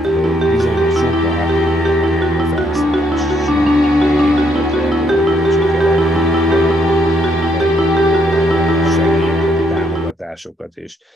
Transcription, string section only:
0.04 2.55 E3 medium
0.04 7.56 B3 medium
0.04 2.55 G4 medium
2.57 5.06 D3 medium
2.57 5.06 F#4 medium
5.09 7.58 E3 medium
5.09 10.11 G4 medium
7.61 10.11 E3 medium
7.61 10.11 D4 medium

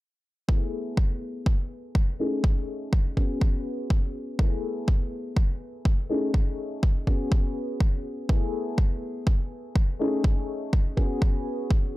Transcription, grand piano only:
0.48 2.15 A3 medium
0.48 2.15 B3 medium
0.48 2.15 E4 medium
0.48 2.15 G#4 loud
2.19 3.12 A3 medium
2.19 3.13 C#4 medium
2.19 3.13 D#4 medium
2.19 3.13 G#4 medium
3.17 4.34 B3 medium
3.17 4.35 C#4 medium
3.17 4.35 F#4 medium
3.17 4.35 G#4 medium
4.39 6.05 A3 medium
4.39 6.05 B3 medium
4.39 6.06 E4 medium
4.39 6.06 G#4 medium
6.09 7.03 A3 medium
6.09 7.03 C#4 medium
6.09 7.03 D#4 medium
6.09 7.03 G#4 medium
7.07 8.25 B3 medium
7.07 8.25 C#4 medium
7.07 8.25 F#4 medium
7.07 8.25 G#4 loud
8.29 9.95 A3 medium
8.29 9.95 B3 medium
8.29 9.96 E4 medium
8.29 9.96 G#4 loud
9.99 10.93 A3 medium
9.99 10.93 C#4 medium
9.99 10.93 D#4 medium
9.99 10.94 G#4 medium
10.97 11.97 B3 medium
10.97 11.97 C#4 medium
10.97 11.97 F#4 medium
10.97 11.97 G#4 loud

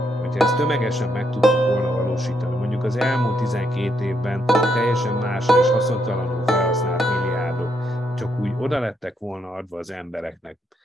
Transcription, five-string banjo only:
0.00 0.40 C5 medium
0.41 1.41 B4 medium
1.43 2.01 C5 medium
2.01 2.16 C#5 medium
2.16 2.33 C5 medium
2.33 2.49 C#5 medium
2.49 3.01 C5 medium
3.01 3.95 B4 medium
4.49 4.54 B4 medium
4.55 4.62 A4 medium
4.63 5.49 B4 medium
5.49 6.48 C5 medium
6.48 6.99 A4 medium
7.00 8.77 B4 medium

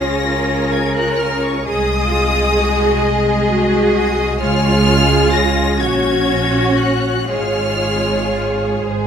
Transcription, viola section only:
0.00 1.61 C#4 medium
0.00 1.61 F4 medium
1.64 4.35 G#3 medium
1.64 3.48 G#4 medium
3.50 4.39 F#4 medium
4.40 5.78 G#3 medium
4.40 5.78 F4 medium
5.80 7.29 C#4 medium
5.80 7.26 F#4 medium
7.30 8.83 G#3 medium
7.30 8.83 F4 medium
8.85 9.07 G#3 medium
8.85 9.07 G#4 medium

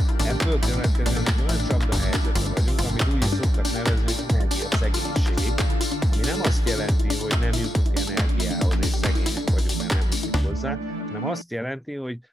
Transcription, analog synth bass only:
0.19 0.37 A1 loud
0.63 0.80 A1 medium
1.06 1.24 A1 medium
1.49 1.67 A1 medium
1.92 2.10 G1 loud
2.35 2.53 G1 medium
2.79 2.96 G1 loud
3.22 3.39 G2 loud
10.34 10.54 D2 loud

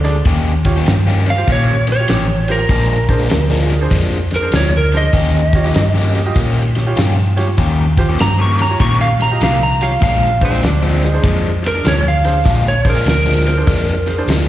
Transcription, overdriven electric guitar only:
0.16 muted overdriven electric guitar stroke soft
0.26 0.51 D#3 medium
0.26 0.52 A#3 medium
0.26 0.52 C#4 medium
0.26 0.52 G4 loud
0.76 0.93 D#3 medium
0.76 0.93 A#3 medium
0.76 0.93 C#4 medium
0.76 0.93 G4 medium
1.07 1.30 D#3 medium
1.07 1.30 A#3 medium
1.07 1.30 C#4 medium
1.07 1.30 G4 medium
1.48 1.74 D#3 medium
1.48 1.74 A#3 medium
1.48 1.74 C#4 medium
1.48 1.74 G4 medium
1.87 muted overdriven electric guitar stroke soft
2.08 2.28 D#3 medium
2.08 2.28 A#3 medium
2.08 2.27 C#4 medium
2.08 2.26 G4 medium
2.28 muted overdriven electric guitar stroke soft
2.59 muted overdriven electric guitar stroke soft
2.69 2.95 A#2 medium
2.69 2.95 F3 medium
2.69 2.96 G#3 medium
2.69 2.96 D4 loud
3.19 3.37 A#2 medium
3.19 3.37 F3 medium
3.19 3.37 G#3 medium
3.19 3.36 D4 medium
3.50 3.74 A#2 medium
3.50 3.73 F3 medium
3.50 3.73 G#3 medium
3.50 3.73 D4 medium
3.91 4.17 A#2 medium
3.91 4.17 F3 medium
3.91 4.17 G#3 medium
3.91 4.17 D4 medium
4.31 muted overdriven electric guitar stroke soft
4.53 4.73 A#2 medium
4.53 4.73 F3 medium
4.53 4.72 G#3 medium
4.53 4.71 D4 medium
4.73 muted overdriven electric guitar stroke soft
5.03 muted overdriven electric guitar stroke soft
5.13 5.40 D#3 medium
5.13 5.39 A#3 medium
5.13 5.40 C#4 medium
5.13 5.40 G4 medium
5.64 5.82 D#3 medium
5.64 5.81 A#3 medium
5.64 5.81 C#4 medium
5.64 5.81 G4 medium
5.95 6.19 D#3 medium
5.95 6.18 A#3 medium
5.95 6.18 C#4 medium
5.95 6.18 G4 medium
6.35 6.61 D#3 medium
6.35 6.62 A#3 medium
6.35 6.62 C#4 medium
6.35 6.62 G4 medium
6.76 muted overdriven electric guitar stroke soft
6.96 7.16 D#3 medium
6.96 7.17 A#3 medium
6.96 7.16 C#4 medium
6.96 7.16 G4 medium
7.17 muted overdriven electric guitar stroke soft
7.48 muted overdriven electric guitar stroke soft
7.57 7.84 D#3 medium
7.57 7.84 A#3 medium
7.57 7.84 C#4 medium
7.57 7.84 G4 medium
8.09 8.26 D#3 medium
8.09 8.26 A#3 medium
8.09 8.26 C#4 medium
8.09 8.25 G4 medium
8.39 8.63 D#3 medium
8.39 8.62 A#3 medium
8.39 8.62 C#4 medium
8.39 8.62 G4 medium
8.80 9.06 D#3 medium
8.80 9.06 A#3 medium
8.80 9.06 C#4 medium
8.80 9.07 G4 medium
9.19 muted overdriven electric guitar stroke soft
9.41 9.61 D#3 medium
9.41 9.60 A#3 medium
9.41 9.59 C#4 medium
9.41 9.59 G4 medium
9.60 muted overdriven electric guitar stroke soft
9.91 muted overdriven electric guitar stroke soft
10.01 10.27 A#2 medium
10.01 10.28 F3 medium
10.01 10.28 G#3 medium
10.01 10.28 D4 medium
10.50 10.69 A#2 medium
10.50 10.69 F3 medium
10.50 10.68 G#3 medium
10.50 10.68 D4 medium
10.82 11.06 A#2 medium
10.82 11.06 F3 medium
10.82 11.06 G#3 medium
10.82 11.06 D4 medium
11.23 11.49 A#2 medium
11.23 11.50 F3 medium
11.23 11.50 G#3 medium
11.23 11.50 D4 medium
11.62 muted overdriven electric guitar stroke soft
11.84 12.05 A#2 medium
11.84 12.04 F3 medium
11.84 12.04 G#3 medium
11.84 12.03 D4 medium
12.04 muted overdriven electric guitar stroke soft
12.33 muted overdriven electric guitar stroke soft
12.44 12.71 A#2 medium
12.44 12.71 F3 medium
12.44 12.72 G#3 medium
12.44 12.72 D4 medium
12.94 13.13 A#2 medium
12.94 13.13 F3 medium
12.94 13.12 G#3 medium
12.94 13.12 D4 medium
13.26 13.50 A#2 medium
13.26 13.50 F3 medium
13.26 13.50 G#3 medium
13.26 13.49 D4 medium
13.67 13.93 A#2 medium
13.67 13.93 F3 medium
13.67 13.94 G#3 medium
13.67 13.94 D4 medium
14.07 muted overdriven electric guitar stroke soft
14.28 14.48 A#2 medium
14.28 14.48 F3 medium
14.28 14.47 G#3 medium
14.28 14.47 D4 medium

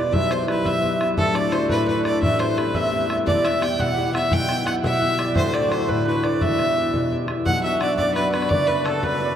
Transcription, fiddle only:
0.00 0.15 D5 medium
0.13 0.33 E5 loud
0.32 0.48 C5 medium
0.49 0.68 B4 medium
0.66 1.05 E5 loud
1.18 1.36 A4 loud
1.35 1.54 D5 loud
1.52 1.69 C5 medium
1.70 1.86 B4 loud
1.88 2.04 B4 medium
2.05 2.21 D5 medium
2.22 2.41 E5 loud
2.39 2.59 C5 medium
2.57 2.77 B4 medium
2.75 3.14 E5 loud
3.26 3.47 D5 loud
3.45 3.64 E5 loud
3.63 3.82 G5 loud
3.80 4.15 F#5 loud
4.15 4.34 E5 loud
4.32 4.66 G5 loud
4.67 4.75 F#5 loud
4.84 5.33 E5 loud
5.37 5.56 C5 loud
5.54 5.73 D5 medium
5.72 5.90 C5 medium
5.89 6.06 B4 loud
6.07 6.26 B4 medium
6.24 6.44 D5 medium
6.42 7.12 E5 loud
7.46 7.62 F#5 loud
7.64 7.77 E5 loud
7.77 7.97 D5 loud
7.77 7.81 E5 medium
7.97 8.14 D5 loud
8.15 8.32 B4 loud
8.32 8.51 B4 medium
8.49 8.69 D5 loud
8.67 8.87 B4 loud
8.85 9.05 A4 medium
9.03 9.36 B4 loud

